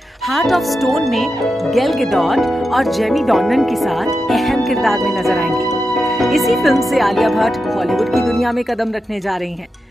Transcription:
0.22 B5
0.44 A1 A2 C#4 A4 B4 E5 A5
0.68 C#4 A4 B4 E5 A5
0.92 C#4 A4 B4 E5
1.15 C#4 A4 B4 E5 B5
1.39 C#4 A4 B4 E5
1.64 C#4 A4 B4 D#5 E5
1.87 C#4 A4 B4 E5 G#5
2.12 C#4 A4 B4 E5 F#5
2.36 E2 E3 E4 G#4 B4 F#5
2.60 E4 G#4 B4 F#5
2.85 E4 G#4 B4 C#5
3.09 E4 G#4 B4 C#5
3.33 E4 G#4 B4 F#5
3.56 E4 G#4 B4 F#5
3.81 E4 G#4 B4 F#5
4.05 E4 G#4 B4 D#5 B5
4.29 B1 B2 D#4 F#4 B4 F#5 A5
4.53 D#4 F#4 B4 F#5 A5
4.76 D#4 F#4 B4 F#5 B5
5.00 D#4 F#4 B4 D#5
5.24 D#4 F#4 B4 F#5 B5
5.49 D#4 F#4 B4 F#5
5.72 D#4 F#4 B4 F#5
5.96 D#4 F#4 B4 F#5
6.19 B1 B2 D#4 F#4 B4 F#5
6.43 D#4 F#4 B4 F#5
6.67 D#4 F#4 B4 F#5
6.92 D#4 F#4 B4 F#5
7.16 D#4 F#4 B4 A5
7.40 D#4 F#4 B4 F#5 B5
7.65 D#4 F#4 B4 D#5 G#5
7.89 D#4 F#4 B4 F#5
8.13 E2 E4 G#4 B4 F#5 E6

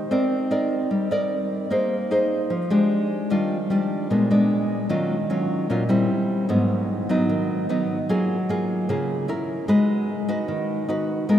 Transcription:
0.11 C4 D#4 A#4 D5
0.51 D#4 A#4 D5
0.91 G3
1.11 D#4 A#4 D5
1.70 A#3 D#4 G#4 C5
2.11 D#4 G#4 C5
2.50 F3
2.70 G#3 D4 G4
3.30 D#3 G3 D4 F4
3.70 G3 D4 F4
4.10 A#2 G#3 B3 D4
4.31 G#3 B3 D4
4.89 D#3 F#3 C#4 F4
5.30 F#3 C#4 F4
5.70 A#2 F#3 C#4 F4
5.89 G3 C4 E4
6.49 G#2 F#3 B3 D#4
7.09 F#3 B3 D#4
7.29 D#3
7.69 F#3 B3 D#4
8.09 F#3 A#3 F4 G#4
8.49 A#3 F4 G#4
8.89 C#3 A#3 F4 G#4
9.28 C#4 E4 A#4
9.68 G#3 D#4 F#4 B4
10.29 D#4 F#4 B4
10.48 D#3
10.88 D#4 F#4 B4
11.29 G#3 B3 F4 A#4

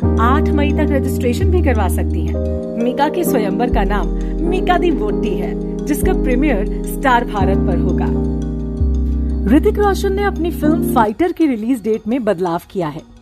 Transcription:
0.02 D#2 F3 A#3 D4 D#4 G4
0.75 F3 A#3 D4 D#4 G4
0.95 F2
1.41 D#2
2.34 C5 D#5
2.80 A#4 D5
3.07 G4 A#4
3.25 F3 G#3 C4 D#4 G4
3.72 F1
4.44 F3 G#3 C4 D#4 G#4
5.09 F3 G#3 C4 D#4 G#4
6.02 F1 F3 G#3 C4 D#4 G#4
6.76 D#1
7.40 C2 D#3 A#3 C4 D4 G4
8.13 D#3 A#3 C4 D4 G4
8.34 A#1
8.80 C2
10.63 D#3 A#3 C4 D4 F4

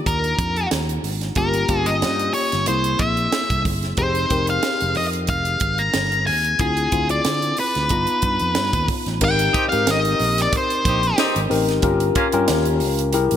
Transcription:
Already playing: A#3 D4 D#4 F4 G4
0.06 D#2 A#4, kick, closed hi-hat
0.24 closed hi-hat
0.39 F2, kick, closed hi-hat
0.56 closed hi-hat
0.71 D#2, snare, closed hi-hat
0.89 closed hi-hat
1.04 G#1, open hi-hat
1.21 snare, closed hi-hat
1.35 G1 A#3 C#4 F4 G4 A#4, kick, closed hi-hat
1.54 closed hi-hat
1.69 G1 A#3 C#4 F4 G4, kick, closed hi-hat
1.86 D#5, closed hi-hat
2.02 G2, snare, closed hi-hat
2.19 closed hi-hat
2.33 C#5, open hi-hat
2.52 G1, snare, closed hi-hat
2.66 C2 A#3 C4 E4 G#4 C5, closed hi-hat
2.84 closed hi-hat
2.99 A#1 E5, kick, closed hi-hat
3.17 closed hi-hat
3.32 snare, closed hi-hat
3.50 C2, kick, closed hi-hat
3.65 G1, kick, open hi-hat
3.83 F#1, snare, closed hi-hat
3.97 F1 C4 D#4 G4 G#4 C5, kick, closed hi-hat
4.15 closed hi-hat
4.30 F1 C4 D#4 G4 A#4, kick, closed hi-hat
4.47 F5, closed hi-hat
4.63 snare, closed hi-hat
4.81 F1, closed hi-hat
4.95 F2 D#5, open hi-hat
5.13 closed hi-hat
5.27 F1 F5, kick, closed hi-hat
5.45 closed hi-hat
5.60 G#1, kick, closed hi-hat
5.78 A#5, closed hi-hat
5.94 G1, snare, closed hi-hat
6.12 closed hi-hat
6.27 D#2 G#5, open hi-hat
6.44 closed hi-hat
6.59 D2 C4 E4 F4 G#4, kick, closed hi-hat
6.77 closed hi-hat
6.92 D2 C4 E4 F4 G#4, kick, closed hi-hat
7.09 D5, closed hi-hat
7.25 D3, snare, closed hi-hat
7.42 closed hi-hat
7.57 B4, open hi-hat
7.75 D2, snare, closed hi-hat
7.89 G1 B3 D#4 F4 A#5, kick, closed hi-hat
8.07 closed hi-hat
8.22 G2, kick, closed hi-hat
8.39 F2, closed hi-hat
8.55 G2, snare, closed hi-hat
8.73 D#2, kick, closed hi-hat
8.88 kick, open hi-hat
9.06 A1, snare, closed hi-hat
9.21 G#1 C4 D#4 G4 A#4 G5, kick, crash
9.39 closed hi-hat
9.53 C4 D#4 G4, kick, closed hi-hat
9.69 G#2 C4 D#4 G4 A#4 F5, closed hi-hat
9.87 G#1 D#5, snare, closed hi-hat
10.05 closed hi-hat
10.19 A#1, open hi-hat
10.38 D5, snare, closed hi-hat
10.53 kick, closed hi-hat
10.57 C5
10.70 closed hi-hat
10.85 A#1 C4 D#4 G4, kick, closed hi-hat
11.03 closed hi-hat
11.16 C4 D#4 G4, snare, closed hi-hat
11.36 G#1, closed hi-hat
11.50 A1 C4 D#4 G4 A#4, open hi-hat
11.69 G#1, snare, closed hi-hat
11.82 G1 C#4 F4 G4 A#4, kick, closed hi-hat
12.00 closed hi-hat
12.15 A#3 C#4 F4, kick, closed hi-hat
12.32 G2 C#4 F4 G4 A#4, closed hi-hat
12.48 D#2, snare, closed hi-hat
12.65 closed hi-hat
12.80 C#2, open hi-hat
12.99 closed hi-hat
13.13 C2 E4 G4 G#4 A#4, closed hi-hat
13.31 A#1, closed hi-hat

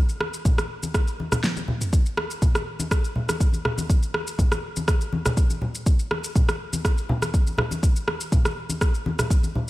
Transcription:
0.09 shaker
0.20 cross-stick, high conga
0.34 shaker
0.45 kick, low conga, shaker
0.57 cross-stick, high conga, shaker
0.83 high conga, shaker
0.94 kick, cross-stick, shaker
1.07 shaker
1.20 high conga
1.32 cross-stick, low conga, shaker
1.44 snare, shaker
1.57 high tom, high conga, shaker
1.68 low conga
1.81 mid tom, shaker
1.93 kick, shaker
2.06 shaker
2.17 cross-stick, high conga
2.31 shaker
2.42 kick, low conga, shaker
2.54 cross-stick, high conga, shaker
2.79 high conga, shaker
2.91 kick, cross-stick, shaker
3.04 shaker
3.16 low conga
3.29 cross-stick, high conga, shaker
3.40 kick, shaker
3.53 high conga, shaker
3.65 cross-stick, low conga
3.78 high conga, shaker
3.90 kick, shaker
4.03 shaker
4.14 cross-stick, high conga
4.27 shaker
4.38 kick, low conga, shaker
4.52 cross-stick, high conga, shaker
4.76 high conga, shaker
4.88 kick, cross-stick, shaker
5.01 shaker
5.13 high conga
5.26 cross-stick, low conga, shaker
5.37 kick, shaker
5.50 high conga, shaker
5.61 low conga
5.75 shaker
5.86 kick, shaker
5.99 shaker
6.11 cross-stick, high conga
6.24 shaker
6.35 kick, low conga, shaker
6.49 cross-stick, high conga, shaker
6.73 high conga, shaker
6.85 kick, cross-stick, shaker
6.98 shaker
7.09 low conga
7.22 cross-stick, high conga, shaker
7.34 kick, shaker
7.47 high conga, shaker
7.58 cross-stick, low conga
7.71 high conga, shaker
7.83 kick, shaker
7.96 shaker
8.08 cross-stick, high conga
8.21 shaker
8.32 kick, low conga, shaker
8.44 cross-stick, high conga, shaker
8.69 high conga, shaker
8.81 kick, cross-stick, shaker
8.94 shaker
9.06 high conga
9.19 cross-stick, low conga, shaker
9.30 kick, shaker
9.43 high conga, shaker
9.55 low conga

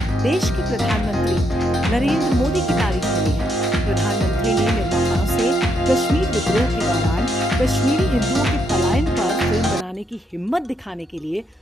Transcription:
Already playing: G#1 F4 A#4 D#5 G5
0.08 G#2 C4 G4 G#4 D#5, tambourine
0.19 tambourine
0.32 snare, tambourine
0.43 C2 C3 C4 G4 A#4 D#5, kick, tambourine
0.56 tambourine
0.66 tambourine
0.79 G1 C3 C4 G4 A#4 F5, closed hi-hat, tambourine
0.89 kick, snare, clap, tambourine
1.03 snare, tambourine
1.13 F1 F3 C4 F4 G#4 D#5, tambourine
1.27 tambourine
1.37 kick, tambourine
1.49 F1 F3 C4 F4 G#4 D#5, snare, tambourine
1.60 clap, tambourine
1.74 F3 C4 F4 G#4 G5, tambourine
1.84 C2, kick, snare, clap, tambourine
1.98 tambourine
2.08 D#3 C4 F4 G#4 G5, snare, tambourine
2.20 snare, tambourine
2.31 D#2 D#3 C4 G4 A#4 D#5 F5 F6, kick, tambourine
2.44 closed hi-hat, tambourine
2.55 open hi-hat, tambourine
2.68 A#1 D#3 C4 G4 A#4 F5, tambourine
2.78 kick, snare, clap, tambourine
2.80 tambourine
2.92 closed hi-hat, tambourine
3.02 G#1 G#2 C4 G4 A#4 D#5, open hi-hat, tambourine
3.15 tambourine
3.25 kick, tambourine
3.38 G#1 G#2 C4 G4 G#4 D#5, snare, tambourine
3.49 open hi-hat, tambourine
3.63 clap, tambourine
3.73 G#1, kick, snare, clap, tambourine
3.86 G#2 C4 G4 G#4 D#5, tambourine
3.97 open hi-hat, tambourine
4.10 snare, tambourine
4.21 C2 C3 C4 G4 A#4 D#5, kick, tambourine
4.33 tambourine
4.44 open hi-hat, tambourine
4.57 G1 C3 C4 G4 A#4 F5, closed hi-hat, open hi-hat, tambourine
4.68 kick, snare, clap, tambourine
4.81 snare, tambourine
4.91 F1 F3 C4 F4 G#4 D#5, open hi-hat, tambourine
5.05 tambourine
5.15 kick, tambourine
5.28 F1 F3 C4 F4 G#4 D#5, snare, tambourine
5.38 clap, open hi-hat, tambourine
5.52 tambourine
5.62 F1, kick, snare, clap, tambourine
5.75 F3 C4 F4 G#4 D#5, tambourine
5.86 open hi-hat, tambourine
6.00 tambourine
6.09 D#2 D#3 C4 G4 A#4 D#5, kick, tambourine
6.22 closed hi-hat, tambourine
6.33 open hi-hat, tambourine
6.46 A#1 D#3 C4 G4 A#4 F5, tambourine
6.56 kick, snare, clap, tambourine
6.70 closed hi-hat, tambourine
6.80 G#1 G#2 C4 G4 A#4 D#5, open hi-hat, tambourine
6.93 tambourine
7.04 kick, tambourine
7.17 G#1 G#2 C4 G4 G#4 D#5, snare, tambourine
7.28 open hi-hat, tambourine
7.40 clap, tambourine
7.51 G#1, kick, snare, clap, tambourine
7.64 G#2 C4 G4 G#4 D#5, tambourine
7.75 open hi-hat, tambourine
7.88 snare, tambourine
7.98 C2 C3 C4 G4 A#4 D#5, kick, tambourine
8.12 tambourine
8.22 snare, open hi-hat, tambourine
8.35 G1 C3 C4 G4 A#4 F5, closed hi-hat, open hi-hat, tambourine
8.45 kick, clap, tambourine
8.59 tambourine
8.69 F1 F3 C4 F4 G#4 D#5, open hi-hat, tambourine
8.82 tambourine
8.93 kick, tambourine
9.06 F1 F3 C4 F4 G#4 D#5, snare, tambourine
9.16 clap, open hi-hat, tambourine
9.29 F3 C4 F4 G#4 G5, tambourine
9.39 F1, snare, clap, tambourine
9.41 tambourine
9.52 snare, tambourine
9.63 D#3 C4 F4 G#4 G5, snare, open hi-hat, tambourine
9.70 snare, tambourine
9.76 snare, tambourine

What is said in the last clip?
देश के प्रधानमंत्री नरेंद्र मोदी की तारीफ़ मिली है। प्रधानमंत्री ने निर्माताओं से कश्मीर विद्रोह के दौरान कश्मीरी हिंदुओं के पलायन पर फ़िल्म बनाने की हिम्मत दिखाने के लिए